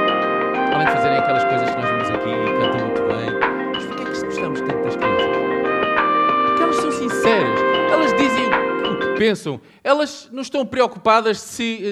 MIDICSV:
0, 0, Header, 1, 9, 480
1, 0, Start_track
1, 0, Key_signature, -3, "minor"
1, 0, Tempo, 638298
1, 1612, Time_signature, 4, 2, 24, 8
1, 6912, End_track
2, 0, Start_track
2, 0, Title_t, "Kamancheh"
2, 0, Program_c, 0, 110
2, 0, Note_on_c, 0, 75, 109
2, 388, Note_off_c, 0, 75, 0
2, 420, Note_on_c, 0, 79, 104
2, 657, Note_on_c, 0, 77, 121
2, 668, Note_off_c, 0, 79, 0
2, 1374, Note_off_c, 0, 77, 0
2, 1379, Note_on_c, 0, 75, 91
2, 1616, Note_on_c, 0, 72, 93
2, 1628, Note_off_c, 0, 75, 0
2, 2334, Note_off_c, 0, 72, 0
2, 3776, Note_on_c, 0, 72, 103
2, 4224, Note_off_c, 0, 72, 0
2, 4257, Note_on_c, 0, 75, 102
2, 4493, Note_on_c, 0, 74, 112
2, 4504, Note_off_c, 0, 75, 0
2, 5212, Note_off_c, 0, 74, 0
2, 5447, Note_on_c, 0, 72, 120
2, 5506, Note_on_c, 0, 70, 101
2, 5518, Note_off_c, 0, 72, 0
2, 5562, Note_on_c, 0, 72, 127
2, 5574, Note_off_c, 0, 70, 0
2, 6889, Note_off_c, 0, 72, 0
2, 6912, End_track
3, 0, Start_track
3, 0, Title_t, "Synth texture"
3, 0, Program_c, 1, 99
3, 0, Note_on_c, 1, 72, 89
3, 6912, Note_off_c, 1, 72, 0
3, 6912, End_track
4, 0, Start_track
4, 0, Title_t, "Marimba"
4, 0, Program_c, 2, 12
4, 61, Note_on_c, 2, 63, 70
4, 165, Note_off_c, 2, 63, 0
4, 170, Note_on_c, 2, 67, 74
4, 246, Note_off_c, 2, 67, 0
4, 300, Note_on_c, 2, 70, 77
4, 399, Note_off_c, 2, 70, 0
4, 408, Note_on_c, 2, 60, 106
4, 535, Note_off_c, 2, 60, 0
4, 541, Note_on_c, 2, 67, 75
4, 604, Note_off_c, 2, 67, 0
4, 649, Note_on_c, 2, 70, 98
4, 776, Note_off_c, 2, 70, 0
4, 782, Note_on_c, 2, 65, 80
4, 885, Note_off_c, 2, 65, 0
4, 891, Note_on_c, 2, 62, 76
4, 967, Note_off_c, 2, 62, 0
4, 1024, Note_on_c, 2, 67, 105
4, 1126, Note_off_c, 2, 67, 0
4, 1131, Note_on_c, 2, 60, 80
4, 1257, Note_off_c, 2, 60, 0
4, 1264, Note_on_c, 2, 55, 75
4, 1366, Note_off_c, 2, 55, 0
4, 1372, Note_on_c, 2, 67, 73
4, 1491, Note_off_c, 2, 67, 0
4, 1506, Note_on_c, 2, 63, 75
4, 1607, Note_off_c, 2, 63, 0
4, 1614, Note_on_c, 2, 67, 79
4, 1688, Note_off_c, 2, 67, 0
4, 1748, Note_on_c, 2, 70, 78
4, 1843, Note_off_c, 2, 70, 0
4, 1856, Note_on_c, 2, 60, 101
4, 1979, Note_off_c, 2, 60, 0
4, 1989, Note_on_c, 2, 67, 72
4, 2048, Note_off_c, 2, 67, 0
4, 2095, Note_on_c, 2, 70, 103
4, 2219, Note_off_c, 2, 70, 0
4, 2227, Note_on_c, 2, 65, 77
4, 2328, Note_off_c, 2, 65, 0
4, 2336, Note_on_c, 2, 62, 79
4, 2409, Note_off_c, 2, 62, 0
4, 2464, Note_on_c, 2, 67, 107
4, 2567, Note_off_c, 2, 67, 0
4, 2573, Note_on_c, 2, 60, 78
4, 2698, Note_off_c, 2, 60, 0
4, 2702, Note_on_c, 2, 55, 77
4, 2806, Note_off_c, 2, 55, 0
4, 2810, Note_on_c, 2, 67, 77
4, 2930, Note_off_c, 2, 67, 0
4, 2942, Note_on_c, 2, 63, 83
4, 3046, Note_off_c, 2, 63, 0
4, 3051, Note_on_c, 2, 67, 80
4, 3127, Note_off_c, 2, 67, 0
4, 3185, Note_on_c, 2, 70, 72
4, 3282, Note_off_c, 2, 70, 0
4, 3291, Note_on_c, 2, 60, 107
4, 3417, Note_off_c, 2, 60, 0
4, 3425, Note_on_c, 2, 67, 80
4, 3486, Note_off_c, 2, 67, 0
4, 3534, Note_on_c, 2, 70, 104
4, 3658, Note_off_c, 2, 70, 0
4, 3663, Note_on_c, 2, 65, 82
4, 3766, Note_off_c, 2, 65, 0
4, 3772, Note_on_c, 2, 62, 77
4, 3847, Note_off_c, 2, 62, 0
4, 3903, Note_on_c, 2, 67, 109
4, 4006, Note_off_c, 2, 67, 0
4, 4012, Note_on_c, 2, 60, 84
4, 4137, Note_off_c, 2, 60, 0
4, 4142, Note_on_c, 2, 55, 80
4, 4245, Note_off_c, 2, 55, 0
4, 4248, Note_on_c, 2, 67, 79
4, 4369, Note_off_c, 2, 67, 0
4, 4382, Note_on_c, 2, 63, 80
4, 4485, Note_off_c, 2, 63, 0
4, 4487, Note_on_c, 2, 67, 81
4, 4565, Note_off_c, 2, 67, 0
4, 4620, Note_on_c, 2, 70, 78
4, 4719, Note_off_c, 2, 70, 0
4, 4730, Note_on_c, 2, 60, 103
4, 4856, Note_off_c, 2, 60, 0
4, 4859, Note_on_c, 2, 67, 81
4, 4923, Note_off_c, 2, 67, 0
4, 4965, Note_on_c, 2, 70, 105
4, 5094, Note_off_c, 2, 70, 0
4, 5097, Note_on_c, 2, 65, 77
4, 5203, Note_off_c, 2, 65, 0
4, 5206, Note_on_c, 2, 62, 79
4, 5284, Note_off_c, 2, 62, 0
4, 5336, Note_on_c, 2, 67, 104
4, 5442, Note_on_c, 2, 60, 89
4, 5443, Note_off_c, 2, 67, 0
4, 5572, Note_off_c, 2, 60, 0
4, 5577, Note_on_c, 2, 55, 81
4, 5683, Note_off_c, 2, 55, 0
4, 5686, Note_on_c, 2, 67, 79
4, 5808, Note_off_c, 2, 67, 0
4, 5815, Note_on_c, 2, 63, 75
4, 5921, Note_on_c, 2, 67, 81
4, 5922, Note_off_c, 2, 63, 0
4, 6002, Note_off_c, 2, 67, 0
4, 6053, Note_on_c, 2, 70, 79
4, 6156, Note_off_c, 2, 70, 0
4, 6159, Note_on_c, 2, 60, 108
4, 6291, Note_off_c, 2, 60, 0
4, 6294, Note_on_c, 2, 67, 81
4, 6360, Note_off_c, 2, 67, 0
4, 6399, Note_on_c, 2, 70, 102
4, 6531, Note_off_c, 2, 70, 0
4, 6531, Note_on_c, 2, 65, 81
4, 6640, Note_off_c, 2, 65, 0
4, 6643, Note_on_c, 2, 62, 74
4, 6723, Note_off_c, 2, 62, 0
4, 6775, Note_on_c, 2, 67, 111
4, 6882, Note_off_c, 2, 67, 0
4, 6884, Note_on_c, 2, 60, 79
4, 6912, Note_off_c, 2, 60, 0
4, 6912, End_track
5, 0, Start_track
5, 0, Title_t, "Ambient pad"
5, 0, Program_c, 3, 92
5, 0, Note_on_c, 3, 51, 77
5, 0, Note_on_c, 3, 55, 67
5, 0, Note_on_c, 3, 58, 71
5, 0, Note_on_c, 3, 70, 86
5, 0, Note_on_c, 3, 72, 69
5, 6912, Note_off_c, 3, 51, 0
5, 6912, Note_off_c, 3, 55, 0
5, 6912, Note_off_c, 3, 58, 0
5, 6912, Note_off_c, 3, 70, 0
5, 6912, Note_off_c, 3, 72, 0
5, 6912, End_track
6, 0, Start_track
6, 0, Title_t, "Tine electric piano"
6, 0, Program_c, 4, 4
6, 0, Control_c, 4, 64, 127
6, 0, Note_on_c, 4, 53, 92
6, 0, Note_on_c, 4, 58, 77
6, 0, Note_on_c, 4, 63, 80
6, 0, Note_on_c, 4, 67, 97
6, 50, Note_off_c, 4, 53, 0
6, 50, Note_on_c, 4, 53, 90
6, 58, Note_off_c, 4, 58, 0
6, 58, Note_on_c, 4, 58, 80
6, 70, Note_on_c, 4, 51, 88
6, 80, Note_off_c, 4, 67, 0
6, 80, Note_on_c, 4, 67, 100
6, 1579, Note_off_c, 4, 53, 0
6, 1583, Note_off_c, 4, 58, 0
6, 1589, Note_off_c, 4, 51, 0
6, 1594, Note_off_c, 4, 67, 0
6, 1609, Note_on_c, 4, 53, 83
6, 1614, Note_on_c, 4, 58, 66
6, 1620, Note_on_c, 4, 51, 73
6, 1623, Note_on_c, 4, 67, 83
6, 1951, Note_off_c, 4, 53, 0
6, 1953, Note_off_c, 4, 58, 0
6, 1956, Note_off_c, 4, 51, 0
6, 1958, Note_off_c, 4, 67, 0
6, 1973, Note_on_c, 4, 53, 97
6, 1982, Note_on_c, 4, 58, 95
6, 1992, Note_on_c, 4, 51, 95
6, 2002, Note_on_c, 4, 67, 112
6, 3500, Note_off_c, 4, 53, 0
6, 3505, Note_off_c, 4, 58, 0
6, 3510, Note_off_c, 4, 51, 0
6, 3515, Note_off_c, 4, 67, 0
6, 3527, Note_on_c, 4, 53, 99
6, 3532, Note_on_c, 4, 58, 86
6, 3535, Note_off_c, 4, 63, 0
6, 3535, Note_on_c, 4, 63, 83
6, 3541, Note_on_c, 4, 67, 101
6, 3870, Note_off_c, 4, 53, 0
6, 3872, Note_off_c, 4, 58, 0
6, 3874, Note_off_c, 4, 63, 0
6, 3877, Note_off_c, 4, 67, 0
6, 3891, Note_on_c, 4, 53, 91
6, 3900, Note_on_c, 4, 58, 87
6, 3910, Note_on_c, 4, 51, 87
6, 3920, Note_on_c, 4, 67, 97
6, 5420, Note_off_c, 4, 53, 0
6, 5424, Note_off_c, 4, 58, 0
6, 5429, Note_off_c, 4, 51, 0
6, 5434, Note_off_c, 4, 67, 0
6, 5448, Note_on_c, 4, 53, 82
6, 5452, Note_on_c, 4, 58, 67
6, 5458, Note_on_c, 4, 51, 73
6, 5463, Note_on_c, 4, 67, 85
6, 5790, Note_off_c, 4, 53, 0
6, 5792, Note_off_c, 4, 58, 0
6, 5795, Note_off_c, 4, 51, 0
6, 5798, Note_off_c, 4, 67, 0
6, 5811, Note_on_c, 4, 53, 93
6, 5821, Note_on_c, 4, 58, 90
6, 5831, Note_on_c, 4, 51, 91
6, 5841, Note_on_c, 4, 67, 109
6, 6912, Note_off_c, 4, 51, 0
6, 6912, Note_off_c, 4, 53, 0
6, 6912, Note_off_c, 4, 58, 0
6, 6912, Note_off_c, 4, 67, 0
6, 6912, End_track
7, 0, Start_track
7, 0, Title_t, "Analog synth bass"
7, 0, Program_c, 5, 38
7, 64, Note_on_c, 5, 36, 105
7, 364, Note_off_c, 5, 36, 0
7, 413, Note_on_c, 5, 36, 79
7, 726, Note_off_c, 5, 36, 0
7, 891, Note_on_c, 5, 31, 91
7, 1205, Note_off_c, 5, 31, 0
7, 1264, Note_on_c, 5, 36, 97
7, 1565, Note_off_c, 5, 36, 0
7, 1614, Note_on_c, 5, 36, 102
7, 1708, Note_off_c, 5, 36, 0
7, 1987, Note_on_c, 5, 36, 97
7, 2286, Note_off_c, 5, 36, 0
7, 2333, Note_on_c, 5, 36, 75
7, 2646, Note_off_c, 5, 36, 0
7, 2816, Note_on_c, 5, 31, 87
7, 3128, Note_off_c, 5, 31, 0
7, 3185, Note_on_c, 5, 36, 91
7, 3485, Note_off_c, 5, 36, 0
7, 3532, Note_on_c, 5, 36, 96
7, 3627, Note_off_c, 5, 36, 0
7, 3902, Note_on_c, 5, 36, 101
7, 4203, Note_off_c, 5, 36, 0
7, 4252, Note_on_c, 5, 36, 83
7, 4566, Note_off_c, 5, 36, 0
7, 4730, Note_on_c, 5, 31, 89
7, 5045, Note_off_c, 5, 31, 0
7, 5101, Note_on_c, 5, 36, 102
7, 5403, Note_off_c, 5, 36, 0
7, 5450, Note_on_c, 5, 36, 101
7, 5547, Note_off_c, 5, 36, 0
7, 5825, Note_on_c, 5, 36, 100
7, 6125, Note_off_c, 5, 36, 0
7, 6170, Note_on_c, 5, 36, 83
7, 6485, Note_off_c, 5, 36, 0
7, 6652, Note_on_c, 5, 36, 115
7, 6748, Note_off_c, 5, 36, 0
7, 6912, End_track
8, 0, Start_track
8, 0, Title_t, "Cajon"
8, 310, Note_on_c, 9, 38, 68
8, 385, Note_off_c, 9, 38, 0
8, 412, Note_on_c, 9, 38, 55
8, 487, Note_off_c, 9, 38, 0
8, 1261, Note_on_c, 9, 38, 82
8, 1336, Note_off_c, 9, 38, 0
8, 1509, Note_on_c, 9, 36, 90
8, 1584, Note_off_c, 9, 36, 0
8, 1620, Note_on_c, 9, 38, 65
8, 1695, Note_off_c, 9, 38, 0
8, 1750, Note_on_c, 9, 36, 88
8, 1825, Note_off_c, 9, 36, 0
8, 1857, Note_on_c, 9, 36, 82
8, 1859, Note_on_c, 9, 38, 56
8, 1932, Note_off_c, 9, 36, 0
8, 1934, Note_off_c, 9, 38, 0
8, 2223, Note_on_c, 9, 38, 59
8, 2298, Note_off_c, 9, 38, 0
8, 2336, Note_on_c, 9, 38, 64
8, 2412, Note_off_c, 9, 38, 0
8, 2710, Note_on_c, 9, 38, 31
8, 2785, Note_off_c, 9, 38, 0
8, 2819, Note_on_c, 9, 36, 82
8, 2894, Note_off_c, 9, 36, 0
8, 3530, Note_on_c, 9, 38, 69
8, 3605, Note_off_c, 9, 38, 0
8, 3665, Note_on_c, 9, 36, 82
8, 3741, Note_off_c, 9, 36, 0
8, 3773, Note_on_c, 9, 36, 87
8, 3773, Note_on_c, 9, 38, 62
8, 3848, Note_off_c, 9, 36, 0
8, 3848, Note_off_c, 9, 38, 0
8, 4144, Note_on_c, 9, 38, 58
8, 4219, Note_off_c, 9, 38, 0
8, 4252, Note_on_c, 9, 38, 61
8, 4327, Note_off_c, 9, 38, 0
8, 5104, Note_on_c, 9, 38, 79
8, 5179, Note_off_c, 9, 38, 0
8, 5341, Note_on_c, 9, 36, 86
8, 5416, Note_off_c, 9, 36, 0
8, 5454, Note_on_c, 9, 38, 79
8, 5529, Note_off_c, 9, 38, 0
8, 5581, Note_on_c, 9, 36, 95
8, 5656, Note_off_c, 9, 36, 0
8, 5688, Note_on_c, 9, 38, 60
8, 5692, Note_on_c, 9, 36, 86
8, 5763, Note_off_c, 9, 38, 0
8, 5767, Note_off_c, 9, 36, 0
8, 6062, Note_on_c, 9, 38, 65
8, 6137, Note_off_c, 9, 38, 0
8, 6170, Note_on_c, 9, 38, 57
8, 6246, Note_off_c, 9, 38, 0
8, 6542, Note_on_c, 9, 38, 32
8, 6617, Note_off_c, 9, 38, 0
8, 6650, Note_on_c, 9, 36, 85
8, 6726, Note_off_c, 9, 36, 0
8, 6912, End_track
9, 0, Start_track
9, 0, Title_t, "Drums"
9, 59, Note_on_c, 9, 46, 43
9, 59, Note_on_c, 9, 75, 81
9, 63, Note_on_c, 9, 69, 33
9, 135, Note_off_c, 9, 46, 0
9, 135, Note_off_c, 9, 75, 0
9, 138, Note_off_c, 9, 69, 0
9, 165, Note_on_c, 9, 46, 52
9, 169, Note_on_c, 9, 69, 49
9, 240, Note_off_c, 9, 46, 0
9, 244, Note_off_c, 9, 69, 0
9, 411, Note_on_c, 9, 69, 82
9, 486, Note_off_c, 9, 69, 0
9, 540, Note_on_c, 9, 46, 38
9, 540, Note_on_c, 9, 75, 60
9, 543, Note_on_c, 9, 36, 113
9, 544, Note_on_c, 9, 69, 31
9, 616, Note_off_c, 9, 46, 0
9, 616, Note_off_c, 9, 75, 0
9, 618, Note_off_c, 9, 36, 0
9, 619, Note_off_c, 9, 69, 0
9, 648, Note_on_c, 9, 39, 82
9, 648, Note_on_c, 9, 46, 59
9, 652, Note_on_c, 9, 69, 48
9, 723, Note_off_c, 9, 39, 0
9, 723, Note_off_c, 9, 46, 0
9, 727, Note_off_c, 9, 69, 0
9, 889, Note_on_c, 9, 46, 52
9, 891, Note_on_c, 9, 36, 103
9, 893, Note_on_c, 9, 69, 78
9, 965, Note_off_c, 9, 46, 0
9, 967, Note_off_c, 9, 36, 0
9, 969, Note_off_c, 9, 69, 0
9, 1021, Note_on_c, 9, 46, 42
9, 1025, Note_on_c, 9, 69, 33
9, 1096, Note_off_c, 9, 46, 0
9, 1100, Note_off_c, 9, 69, 0
9, 1128, Note_on_c, 9, 46, 55
9, 1132, Note_on_c, 9, 69, 46
9, 1203, Note_off_c, 9, 46, 0
9, 1207, Note_off_c, 9, 69, 0
9, 1264, Note_on_c, 9, 36, 65
9, 1339, Note_off_c, 9, 36, 0
9, 1369, Note_on_c, 9, 46, 30
9, 1373, Note_on_c, 9, 69, 82
9, 1444, Note_off_c, 9, 46, 0
9, 1448, Note_off_c, 9, 69, 0
9, 1502, Note_on_c, 9, 46, 41
9, 1506, Note_on_c, 9, 69, 37
9, 1577, Note_off_c, 9, 46, 0
9, 1581, Note_off_c, 9, 69, 0
9, 1611, Note_on_c, 9, 46, 54
9, 1613, Note_on_c, 9, 36, 104
9, 1615, Note_on_c, 9, 69, 41
9, 1687, Note_off_c, 9, 46, 0
9, 1688, Note_off_c, 9, 36, 0
9, 1691, Note_off_c, 9, 69, 0
9, 1749, Note_on_c, 9, 69, 30
9, 1824, Note_off_c, 9, 69, 0
9, 1853, Note_on_c, 9, 46, 30
9, 1857, Note_on_c, 9, 69, 69
9, 1928, Note_off_c, 9, 46, 0
9, 1932, Note_off_c, 9, 69, 0
9, 1985, Note_on_c, 9, 46, 46
9, 1985, Note_on_c, 9, 75, 83
9, 1989, Note_on_c, 9, 69, 31
9, 2060, Note_off_c, 9, 46, 0
9, 2060, Note_off_c, 9, 75, 0
9, 2064, Note_off_c, 9, 69, 0
9, 2093, Note_on_c, 9, 46, 58
9, 2097, Note_on_c, 9, 69, 45
9, 2169, Note_off_c, 9, 46, 0
9, 2173, Note_off_c, 9, 69, 0
9, 2333, Note_on_c, 9, 36, 95
9, 2338, Note_on_c, 9, 69, 80
9, 2408, Note_off_c, 9, 36, 0
9, 2413, Note_off_c, 9, 69, 0
9, 2465, Note_on_c, 9, 36, 65
9, 2465, Note_on_c, 9, 46, 42
9, 2468, Note_on_c, 9, 69, 30
9, 2540, Note_off_c, 9, 36, 0
9, 2540, Note_off_c, 9, 46, 0
9, 2544, Note_off_c, 9, 69, 0
9, 2573, Note_on_c, 9, 39, 77
9, 2573, Note_on_c, 9, 46, 60
9, 2577, Note_on_c, 9, 69, 45
9, 2649, Note_off_c, 9, 39, 0
9, 2649, Note_off_c, 9, 46, 0
9, 2652, Note_off_c, 9, 69, 0
9, 2814, Note_on_c, 9, 46, 49
9, 2814, Note_on_c, 9, 75, 79
9, 2818, Note_on_c, 9, 69, 78
9, 2889, Note_off_c, 9, 46, 0
9, 2889, Note_off_c, 9, 75, 0
9, 2893, Note_off_c, 9, 69, 0
9, 2946, Note_on_c, 9, 46, 47
9, 2950, Note_on_c, 9, 69, 33
9, 3021, Note_off_c, 9, 46, 0
9, 3025, Note_off_c, 9, 69, 0
9, 3052, Note_on_c, 9, 46, 54
9, 3056, Note_on_c, 9, 69, 46
9, 3127, Note_off_c, 9, 46, 0
9, 3131, Note_off_c, 9, 69, 0
9, 3293, Note_on_c, 9, 46, 32
9, 3297, Note_on_c, 9, 69, 78
9, 3368, Note_off_c, 9, 46, 0
9, 3372, Note_off_c, 9, 69, 0
9, 3423, Note_on_c, 9, 46, 49
9, 3427, Note_on_c, 9, 69, 35
9, 3499, Note_off_c, 9, 46, 0
9, 3503, Note_off_c, 9, 69, 0
9, 3531, Note_on_c, 9, 46, 56
9, 3532, Note_on_c, 9, 36, 106
9, 3535, Note_on_c, 9, 69, 41
9, 3607, Note_off_c, 9, 36, 0
9, 3607, Note_off_c, 9, 46, 0
9, 3611, Note_off_c, 9, 69, 0
9, 3666, Note_on_c, 9, 69, 29
9, 3742, Note_off_c, 9, 69, 0
9, 3771, Note_on_c, 9, 46, 32
9, 3775, Note_on_c, 9, 69, 70
9, 3846, Note_off_c, 9, 46, 0
9, 3850, Note_off_c, 9, 69, 0
9, 3903, Note_on_c, 9, 46, 48
9, 3903, Note_on_c, 9, 75, 82
9, 3907, Note_on_c, 9, 69, 32
9, 3978, Note_off_c, 9, 46, 0
9, 3978, Note_off_c, 9, 75, 0
9, 3982, Note_off_c, 9, 69, 0
9, 4012, Note_on_c, 9, 46, 60
9, 4016, Note_on_c, 9, 69, 43
9, 4087, Note_off_c, 9, 46, 0
9, 4091, Note_off_c, 9, 69, 0
9, 4256, Note_on_c, 9, 69, 75
9, 4331, Note_off_c, 9, 69, 0
9, 4382, Note_on_c, 9, 36, 111
9, 4385, Note_on_c, 9, 46, 43
9, 4385, Note_on_c, 9, 75, 61
9, 4388, Note_on_c, 9, 69, 30
9, 4458, Note_off_c, 9, 36, 0
9, 4460, Note_off_c, 9, 46, 0
9, 4460, Note_off_c, 9, 75, 0
9, 4464, Note_off_c, 9, 69, 0
9, 4491, Note_on_c, 9, 39, 84
9, 4491, Note_on_c, 9, 46, 61
9, 4495, Note_on_c, 9, 69, 45
9, 4567, Note_off_c, 9, 39, 0
9, 4567, Note_off_c, 9, 46, 0
9, 4570, Note_off_c, 9, 69, 0
9, 4730, Note_on_c, 9, 36, 94
9, 4731, Note_on_c, 9, 46, 55
9, 4735, Note_on_c, 9, 69, 80
9, 4805, Note_off_c, 9, 36, 0
9, 4806, Note_off_c, 9, 46, 0
9, 4810, Note_off_c, 9, 69, 0
9, 4865, Note_on_c, 9, 46, 48
9, 4869, Note_on_c, 9, 69, 32
9, 4940, Note_off_c, 9, 46, 0
9, 4944, Note_off_c, 9, 69, 0
9, 4970, Note_on_c, 9, 46, 56
9, 4974, Note_on_c, 9, 69, 44
9, 5046, Note_off_c, 9, 46, 0
9, 5050, Note_off_c, 9, 69, 0
9, 5102, Note_on_c, 9, 36, 63
9, 5177, Note_off_c, 9, 36, 0
9, 5211, Note_on_c, 9, 46, 31
9, 5215, Note_on_c, 9, 69, 75
9, 5287, Note_off_c, 9, 46, 0
9, 5290, Note_off_c, 9, 69, 0
9, 5343, Note_on_c, 9, 46, 46
9, 5347, Note_on_c, 9, 69, 34
9, 5418, Note_off_c, 9, 46, 0
9, 5422, Note_off_c, 9, 69, 0
9, 5450, Note_on_c, 9, 36, 117
9, 5451, Note_on_c, 9, 46, 56
9, 5455, Note_on_c, 9, 69, 41
9, 5525, Note_off_c, 9, 36, 0
9, 5527, Note_off_c, 9, 46, 0
9, 5531, Note_off_c, 9, 69, 0
9, 5586, Note_on_c, 9, 69, 32
9, 5661, Note_off_c, 9, 69, 0
9, 5691, Note_on_c, 9, 46, 32
9, 5695, Note_on_c, 9, 69, 78
9, 5766, Note_off_c, 9, 46, 0
9, 5770, Note_off_c, 9, 69, 0
9, 5823, Note_on_c, 9, 46, 47
9, 5823, Note_on_c, 9, 75, 82
9, 5826, Note_on_c, 9, 69, 32
9, 5898, Note_off_c, 9, 46, 0
9, 5898, Note_off_c, 9, 75, 0
9, 5902, Note_off_c, 9, 69, 0
9, 5930, Note_on_c, 9, 46, 62
9, 5934, Note_on_c, 9, 69, 45
9, 6006, Note_off_c, 9, 46, 0
9, 6010, Note_off_c, 9, 69, 0
9, 6066, Note_on_c, 9, 69, 31
9, 6141, Note_off_c, 9, 69, 0
9, 6170, Note_on_c, 9, 36, 104
9, 6171, Note_on_c, 9, 46, 37
9, 6175, Note_on_c, 9, 69, 76
9, 6245, Note_off_c, 9, 36, 0
9, 6247, Note_off_c, 9, 46, 0
9, 6250, Note_off_c, 9, 69, 0
9, 6302, Note_on_c, 9, 36, 64
9, 6303, Note_on_c, 9, 46, 45
9, 6303, Note_on_c, 9, 75, 64
9, 6307, Note_on_c, 9, 69, 32
9, 6377, Note_off_c, 9, 36, 0
9, 6378, Note_off_c, 9, 46, 0
9, 6378, Note_off_c, 9, 75, 0
9, 6382, Note_off_c, 9, 69, 0
9, 6411, Note_on_c, 9, 39, 86
9, 6411, Note_on_c, 9, 46, 63
9, 6415, Note_on_c, 9, 69, 45
9, 6486, Note_off_c, 9, 39, 0
9, 6486, Note_off_c, 9, 46, 0
9, 6490, Note_off_c, 9, 69, 0
9, 6652, Note_on_c, 9, 46, 56
9, 6652, Note_on_c, 9, 75, 85
9, 6656, Note_on_c, 9, 69, 79
9, 6727, Note_off_c, 9, 46, 0
9, 6727, Note_off_c, 9, 75, 0
9, 6731, Note_off_c, 9, 69, 0
9, 6784, Note_on_c, 9, 46, 47
9, 6788, Note_on_c, 9, 69, 33
9, 6859, Note_off_c, 9, 46, 0
9, 6863, Note_off_c, 9, 69, 0
9, 6912, End_track
0, 0, End_of_file